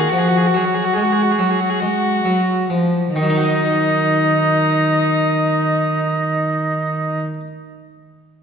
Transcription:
Already playing: D#3 D#4 F#4
0.00 G#4
0.09 F3 F#4
0.18 G#4
0.28 F#4
0.37 G#4
0.47 F#4
0.54 F#3 G#4
0.65 F#4
0.74 G#4
0.84 F#4
0.93 G#3 G#4
1.03 F#4
1.12 G#4
1.22 F#4
1.31 G#4
1.39 F#3 F#4
1.51 G#4
1.60 F#4
1.70 G#4
1.80 G#3 F#4
2.25 F#3
2.70 F3
3.15 D#3 D#4 D#5
3.23 F#3
3.30 D#4
3.37 F#4
3.44 D#5

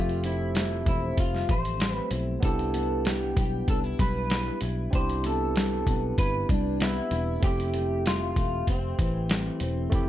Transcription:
Already playing: F1 F3 A3 C4 F4 G4 E5
0.09 closed hi-hat
0.23 C4 E4, closed hi-hat
0.55 A3, snare, closed hi-hat
0.86 E1 C4 E4, kick, closed hi-hat
1.17 F1 F4, kick, closed hi-hat
1.35 snare
1.49 A1 A3 C5, kick, closed hi-hat
1.65 closed hi-hat
1.80 C4, snare, closed hi-hat
1.92 B4
2.11 B1 E4, closed hi-hat
2.40 C2 B3 D4 E4, kick, closed hi-hat
2.45 G4 A4
2.59 closed hi-hat
2.74 B3, closed hi-hat
3.05 G3 G4, snare, closed hi-hat
3.36 B1 B3 G4, kick, closed hi-hat
3.68 C2 D4 A4, kick, closed hi-hat
3.84 E4
3.99 B1 G3 B4, kick, closed hi-hat
4.30 snare, closed hi-hat
4.61 B1 E4, closed hi-hat
4.91 C2 C4 D4 E4, kick, closed hi-hat
4.95 G4 C5
5.09 closed hi-hat
5.24 B3 A4, closed hi-hat
5.56 G3, snare, closed hi-hat
5.87 B1 B3, kick, closed hi-hat
6.18 G1 E4 B4, kick, closed hi-hat
6.49 C2 G3 D4, kick, closed hi-hat
6.80 B3 E4, snare, closed hi-hat
7.11 E1 E4, closed hi-hat
7.40 F1 A3 C4 G4 E5, kick, closed hi-hat
7.46 G4
7.60 closed hi-hat
7.74 A3, closed hi-hat
8.06 F4, snare, closed hi-hat
8.36 E1 A3, kick, closed hi-hat
8.67 F1 C4, kick, closed hi-hat
8.99 A1 E3, kick, closed hi-hat
9.29 A3, snare, closed hi-hat
9.60 E1 C4, closed hi-hat
9.90 F1 A3 C4 E4, kick, closed hi-hat
9.95 G4

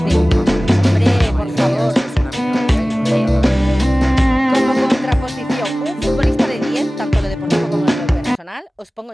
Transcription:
Already playing: E3 B3 E5
0.05 G3 D4
0.10 D2 F4, closed hi-hat, tambourine
0.14 A4
0.31 kick, tambourine
0.46 F1, snare, closed hi-hat, tambourine
0.68 G2, snare, closed hi-hat
0.83 snare, closed hi-hat, tambourine
1.05 snare, closed hi-hat, tambourine
1.19 C2 D4, kick, closed hi-hat, tambourine
1.56 C3 B3 E4, snare, closed hi-hat, tambourine
1.60 D5
1.78 tambourine
1.93 snare, closed hi-hat, tambourine
2.17 kick
2.32 B3, closed hi-hat, tambourine
2.53 snare, tambourine
2.68 A3, kick, closed hi-hat, tambourine
2.90 closed hi-hat
3.02 C3 B4, closed hi-hat, tambourine
3.08 E4 D5
3.27 C2, tambourine
3.43 G3, snare, open hi-hat, tambourine
3.80 C4, closed hi-hat, tambourine
4.01 snare, tambourine, triangle
4.17 A1, kick, closed hi-hat, tambourine
4.52 A3 E4 G4, closed hi-hat, tambourine
4.56 C5
4.75 snare, tambourine
4.90 snare, closed hi-hat, tambourine
5.12 kick, triangle
5.28 closed hi-hat, tambourine
5.50 snare, tambourine
5.65 closed hi-hat, tambourine
5.86 closed hi-hat
5.98 E1 A3 E4, closed hi-hat
6.03 G4, tambourine
6.07 C5
6.23 kick, tambourine
6.39 snare, closed hi-hat, tambourine
6.62 snare
6.76 closed hi-hat, tambourine
6.98 tambourine
7.13 E1, kick, closed hi-hat, tambourine
7.48 E3 D4 F4, closed hi-hat, tambourine
7.52 G#4, snare
7.72 tambourine
7.87 snare, closed hi-hat, tambourine
8.09 kick
8.24 B3, closed hi-hat, tambourine

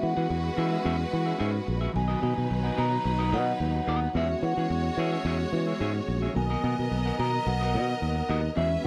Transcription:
Already playing: C#3 E3 G#3 B3 C#4 F#4 B4
0.01 E3 F#5, muted clean electric guitar stroke
0.17 E3 C#4 F#4 G#4 F#5
0.30 E2, muted clean electric guitar stroke
0.44 muted clean electric guitar stroke
0.57 E3 C#4 F#4 G#4 E5
0.72 C#4 F#4 G#4 E5
0.84 E2 C#4 F#4 G#4 E5
0.99 muted clean electric guitar stroke
1.12 E3, muted clean electric guitar stroke
1.26 C#4 F#4 G#4 E5
1.38 G#2 C#4 F#4 G#4 E5
1.53 muted clean electric guitar stroke
1.66 A#1, muted clean electric guitar stroke
1.81 C#4 F#4 G#4 E5
1.93 B1 B2 D#3 F#3 B3 D#4 F#4 B4 G#5, muted clean electric guitar stroke
2.08 B3 F#4 A#4 D#5
2.21 B2 B3 F#4 A#4 D#5
2.37 B2, muted clean electric guitar stroke
2.49 B1, muted clean electric guitar stroke
2.63 B3 F#4 A#4 F#5
2.77 B2 B3 F#4 A#4 D#5 A#5
2.91 muted clean electric guitar stroke
3.05 B1, muted clean electric guitar stroke
3.19 B3 F#4 A#4 D#5
3.31 B2 B3 F#4 A#4 D#5 F#5
3.60 D#2
3.75 muted clean electric guitar stroke
3.87 D#2 B3 F#4 A#4 D#5
4.02 muted clean electric guitar stroke
4.13 E2 C#3 E3 G#3 B3 C#4 F4 F#4 G#4 C#5 E5
4.23 F#4
4.30 muted clean electric guitar stroke
4.43 E3 F#5, muted clean electric guitar stroke
4.57 E3 C#4 F#4 G#4 F#5
4.70 E2, muted clean electric guitar stroke
4.84 muted clean electric guitar stroke
4.97 E3 C#4 F#4 G#4 E5
5.12 C#4 F#4 G#4 E5
5.25 E2 C#4 F#4 G#4 E5
5.40 muted clean electric guitar stroke
5.52 E3 G#3 B3 C#4 F#4, muted clean electric guitar stroke
5.67 C#4 F#4 G#4 E5
5.80 G#2 C#4 F#4 G#4 E5
5.95 muted clean electric guitar stroke
6.07 A#1, muted clean electric guitar stroke
6.22 C#4 F#4 G#4 E5
6.33 B1 B2 D#3 F#3 A#3 B3 D#4 F#4 A#4 D#5 G#5, muted clean electric guitar stroke
6.50 B3 F#4 A#4 D#5
6.64 B2 B3 F#4 A#4 D#5
6.78 B2, muted clean electric guitar stroke
6.91 B1, muted clean electric guitar stroke
7.06 B3 F#4 A#4 F#5
7.18 B2 B3 F#4 A#4 D#5 A#5
7.34 muted clean electric guitar stroke
7.47 B1 F#5, muted clean electric guitar stroke
7.61 B3 F#4 A#4 D#5
7.74 B2 B3 F#4 A#4 D#5
7.88 muted clean electric guitar stroke
8.02 D#2
8.16 muted clean electric guitar stroke
8.29 D#2 B3 F#4 A#4 D#5
8.43 muted clean electric guitar stroke
8.55 E2 C#3 E3 G#3 B3 C#4 F#4 G#4 B4 E5
8.71 muted clean electric guitar stroke

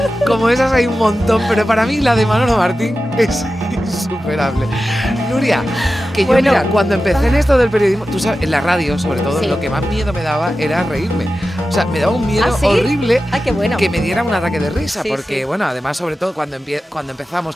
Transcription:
Already playing: A#1 G4 G5
0.08 high conga, low agogo
0.25 A3 C4 D4, high conga
0.40 high conga, low agogo
0.56 high conga, low agogo
0.72 F2 A3 C4 D4 E4 E5, high conga
0.88 D4 A4 A#4 D5, high conga, low agogo
1.04 high conga, low agogo
1.20 F2 F4 A#4 D5 F5, high conga, low timbale
1.35 high conga, low agogo
1.52 G3 A3 E4, high conga, low agogo
1.67 high conga
1.83 high conga, low agogo
1.99 A2, high conga
2.16 G3 A3 E4 A5, high conga, low conga, low agogo
2.32 G5, high conga, low conga
2.48 A#2 F5, high conga, low agogo
2.64 E5, high conga, low agogo
2.80 A3 C4 D4 D5, high conga
2.96 E5, high conga, low agogo
3.12 F5, high conga, low agogo
3.28 F2 A3 C4 D4 F#5, high conga, high timbale
3.44 G5, high conga, low agogo
3.61 high conga, low timbale, low agogo
3.77 F2, high conga, low timbale
3.93 high conga, low timbale, low agogo
4.09 high conga, low agogo
4.24 G3 A3 E4 E5, high conga
4.40 G5, high conga, low agogo
4.55 A2 C6, high conga
4.72 A5, high conga, low conga, low agogo
4.87 G5, high conga
5.03 A#2 G3 A3 E4 F5, high conga, low timbale, low agogo
5.19 E5, high conga, low agogo
5.34 A3 C4 D4 D5, high conga
5.52 A#4, high conga, low agogo
5.67 high conga, low agogo
5.83 F2, high conga
5.99 high conga, low agogo
6.16 high conga, low agogo
6.31 F2, high conga, low timbale
6.47 F4 A#4 D5 F5, high conga, low agogo
6.63 G3 A3 E4 G4 G5, high conga, low agogo
6.80 F4 A4 C5 F5, high conga
6.95 E4 A4 C5 E5, high conga, low agogo
7.11 C2, high conga
7.28 high conga, low conga, low agogo
7.44 high conga
7.59 A#1, high conga, low agogo
7.75 high conga, low agogo
7.91 high conga
8.07 A3 C4 D4, high conga, low agogo
8.22 high conga, low agogo
8.39 F2, high conga
8.55 high conga, low agogo
8.71 high conga, low agogo
8.87 F2, high conga
9.04 F4 A#4 D5 F5, high conga, low agogo
9.19 G3 A3 E4 G4 G5, cowbell, high conga, low agogo
9.35 F4 A4 C5 F5, high conga
9.51 E4 A4 C5 E5, cowbell, high conga, low agogo
9.66 C2 G3 A3 E4, cowbell, high conga
9.83 cowbell, high conga, low conga, low agogo
9.99 cowbell, high conga, low conga
10.14 A#1, cowbell, high conga, low agogo
10.31 cowbell, high conga, low agogo
10.46 A3 C4 D4, cowbell, high conga
10.62 cowbell, high conga, low agogo
10.78 cowbell, high conga, low agogo
10.94 F2, cowbell, high conga
11.10 A3 C4 D4, cowbell, high conga, low agogo
11.26 high conga, low agogo
11.42 F2, cowbell, high conga
11.58 A#4 D5 F5 A#5, cowbell, high conga, low agogo
11.73 E3 G3 A3 C5 F5 A5 C6, cowbell, high conga, low agogo
11.90 A#4 A#5, high conga
12.06 A4 E5 F5 A5, cowbell, high conga, low agogo
12.22 C2, cowbell, high conga
12.37 G3 A3 E4, cowbell, high conga, low conga, low agogo
12.54 cowbell, high conga
12.70 A#1, cowbell, high conga, low agogo
12.85 cowbell, high conga, low agogo
13.01 cowbell, high conga
13.17 cowbell, high conga, low agogo
13.33 cowbell, high conga, low agogo
13.48 F2 A3 C4 D4, cowbell, high conga
13.64 F5, cowbell, high conga, low agogo
13.81 A4, low agogo
13.96 F2 C5, cowbell, low conga, low timbale
14.12 F5, cowbell, low conga, low agogo
14.28 E5, cowbell, high conga, low agogo
14.44 G3 A3 E4 A5, high conga
14.60 cowbell, high conga, low agogo
14.76 F2, cowbell, high conga

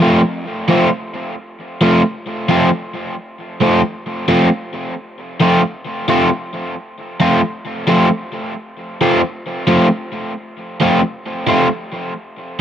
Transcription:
0.00 F3 A3 C4 F4
0.69 F3 A3 C4 F4
1.81 F3 A3 C4 F4
2.49 F3 A3 C4 F4
3.61 F3 A3 C4 F4
4.28 F3 A3 C4 F4
5.40 F3 A3 C4 F4
6.08 F3 A3 C4 F4
7.20 F3 A3 C4 F4
7.87 F3 A3 C4 F4
9.01 F3 A3 C4 F4
9.67 F3 A3 C4 F4
10.81 F3 A3 C4 F4
11.47 F3 A3 C4 F4

